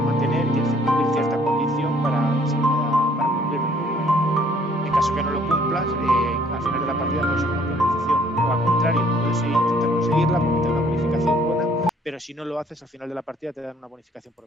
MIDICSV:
0, 0, Header, 1, 4, 480
1, 0, Start_track
1, 0, Key_signature, -2, "major"
1, 0, Tempo, 588235
1, 1182, Time_signature, 3, 2, 24, 8
1, 2135, Tempo, 575816
1, 9868, End_track
2, 0, Start_track
2, 0, Title_t, "Celesta"
2, 0, Program_c, 0, 8
2, 0, Note_on_c, 0, 82, 74
2, 670, Note_off_c, 0, 82, 0
2, 715, Note_on_c, 0, 84, 75
2, 1195, Note_on_c, 0, 82, 74
2, 1204, Note_off_c, 0, 84, 0
2, 1672, Note_on_c, 0, 86, 81
2, 1678, Note_off_c, 0, 82, 0
2, 2150, Note_on_c, 0, 84, 75
2, 2156, Note_off_c, 0, 86, 0
2, 2387, Note_off_c, 0, 84, 0
2, 2397, Note_on_c, 0, 84, 78
2, 2630, Note_on_c, 0, 82, 77
2, 2633, Note_off_c, 0, 84, 0
2, 3357, Note_on_c, 0, 84, 81
2, 3359, Note_off_c, 0, 82, 0
2, 3568, Note_off_c, 0, 84, 0
2, 3593, Note_on_c, 0, 86, 85
2, 4066, Note_on_c, 0, 84, 88
2, 4073, Note_off_c, 0, 86, 0
2, 4497, Note_off_c, 0, 84, 0
2, 4547, Note_on_c, 0, 87, 91
2, 5022, Note_off_c, 0, 87, 0
2, 5025, Note_on_c, 0, 84, 86
2, 5457, Note_off_c, 0, 84, 0
2, 5503, Note_on_c, 0, 86, 83
2, 5980, Note_on_c, 0, 89, 91
2, 5986, Note_off_c, 0, 86, 0
2, 6456, Note_on_c, 0, 84, 79
2, 6468, Note_off_c, 0, 89, 0
2, 6688, Note_off_c, 0, 84, 0
2, 6698, Note_on_c, 0, 84, 79
2, 6919, Note_off_c, 0, 84, 0
2, 6937, Note_on_c, 0, 82, 78
2, 7160, Note_off_c, 0, 82, 0
2, 7183, Note_on_c, 0, 84, 80
2, 7290, Note_off_c, 0, 84, 0
2, 7430, Note_on_c, 0, 86, 84
2, 7913, Note_on_c, 0, 84, 80
2, 7922, Note_off_c, 0, 86, 0
2, 8391, Note_on_c, 0, 82, 79
2, 8404, Note_off_c, 0, 84, 0
2, 9311, Note_off_c, 0, 82, 0
2, 9350, Note_on_c, 0, 82, 78
2, 9835, Note_off_c, 0, 82, 0
2, 9868, End_track
3, 0, Start_track
3, 0, Title_t, "Harp"
3, 0, Program_c, 1, 46
3, 0, Note_on_c, 1, 46, 58
3, 0, Note_on_c, 1, 62, 44
3, 0, Note_on_c, 1, 65, 51
3, 0, Note_on_c, 1, 72, 53
3, 0, Note_on_c, 1, 77, 53
3, 159, Note_off_c, 1, 65, 0
3, 216, Note_on_c, 1, 65, 51
3, 415, Note_off_c, 1, 72, 0
3, 458, Note_off_c, 1, 62, 0
3, 461, Note_on_c, 1, 62, 45
3, 635, Note_off_c, 1, 77, 0
3, 702, Note_on_c, 1, 70, 51
3, 709, Note_on_c, 1, 79, 66
3, 947, Note_off_c, 1, 62, 0
3, 950, Note_on_c, 1, 62, 48
3, 955, Note_on_c, 1, 77, 58
3, 1224, Note_off_c, 1, 46, 0
3, 1976, Note_off_c, 1, 79, 0
3, 2277, Note_off_c, 1, 65, 0
3, 2317, Note_off_c, 1, 77, 0
3, 2439, Note_off_c, 1, 70, 0
3, 3258, Note_off_c, 1, 62, 0
3, 6931, Note_on_c, 1, 46, 57
3, 7176, Note_on_c, 1, 53, 43
3, 7416, Note_on_c, 1, 62, 46
3, 7665, Note_on_c, 1, 65, 50
3, 7908, Note_on_c, 1, 70, 54
3, 8386, Note_on_c, 1, 51, 61
3, 8425, Note_off_c, 1, 46, 0
3, 8425, Note_off_c, 1, 53, 0
3, 8436, Note_off_c, 1, 62, 0
3, 8628, Note_on_c, 1, 58, 45
3, 8859, Note_off_c, 1, 65, 0
3, 8863, Note_on_c, 1, 65, 53
3, 9105, Note_off_c, 1, 70, 0
3, 9108, Note_on_c, 1, 70, 50
3, 9347, Note_on_c, 1, 75, 54
3, 9815, Note_on_c, 1, 53, 59
3, 9858, Note_off_c, 1, 51, 0
3, 9868, Note_off_c, 1, 53, 0
3, 9868, Note_off_c, 1, 58, 0
3, 9868, Note_off_c, 1, 65, 0
3, 9868, Note_off_c, 1, 70, 0
3, 9868, Note_off_c, 1, 75, 0
3, 9868, End_track
4, 0, Start_track
4, 0, Title_t, "String section"
4, 0, Program_c, 2, 48
4, 0, Note_on_c, 2, 50, 69
4, 0, Note_on_c, 2, 58, 63
4, 0, Note_on_c, 2, 60, 71
4, 1169, Note_off_c, 2, 58, 0
4, 1169, Note_off_c, 2, 60, 0
4, 1171, Note_off_c, 2, 50, 0
4, 1182, Note_on_c, 2, 50, 69
4, 1182, Note_on_c, 2, 60, 71
4, 1185, Note_on_c, 2, 58, 63
4, 2600, Note_off_c, 2, 50, 0
4, 2600, Note_off_c, 2, 60, 0
4, 2602, Note_off_c, 2, 58, 0
4, 2616, Note_on_c, 2, 53, 63
4, 2618, Note_on_c, 2, 51, 69
4, 2619, Note_on_c, 2, 55, 73
4, 4033, Note_off_c, 2, 53, 0
4, 4034, Note_off_c, 2, 51, 0
4, 4040, Note_on_c, 2, 39, 71
4, 4041, Note_on_c, 2, 48, 64
4, 5448, Note_off_c, 2, 55, 0
4, 5457, Note_off_c, 2, 39, 0
4, 5457, Note_off_c, 2, 48, 0
4, 5482, Note_on_c, 2, 46, 61
4, 5485, Note_on_c, 2, 41, 66
4, 5485, Note_on_c, 2, 50, 58
4, 5485, Note_on_c, 2, 53, 76
4, 6437, Note_off_c, 2, 46, 0
4, 6439, Note_off_c, 2, 50, 0
4, 6439, Note_off_c, 2, 53, 0
4, 6442, Note_on_c, 2, 48, 52
4, 6445, Note_on_c, 2, 57, 63
4, 6920, Note_off_c, 2, 41, 0
4, 6924, Note_off_c, 2, 48, 0
4, 6926, Note_off_c, 2, 57, 0
4, 6929, Note_on_c, 2, 53, 58
4, 6931, Note_on_c, 2, 46, 67
4, 6932, Note_on_c, 2, 62, 75
4, 8370, Note_off_c, 2, 62, 0
4, 8383, Note_on_c, 2, 39, 69
4, 9789, Note_off_c, 2, 46, 0
4, 9802, Note_off_c, 2, 39, 0
4, 9818, Note_on_c, 2, 45, 69
4, 9821, Note_on_c, 2, 55, 76
4, 9868, Note_off_c, 2, 45, 0
4, 9868, Note_off_c, 2, 53, 0
4, 9868, Note_off_c, 2, 55, 0
4, 9868, End_track
0, 0, End_of_file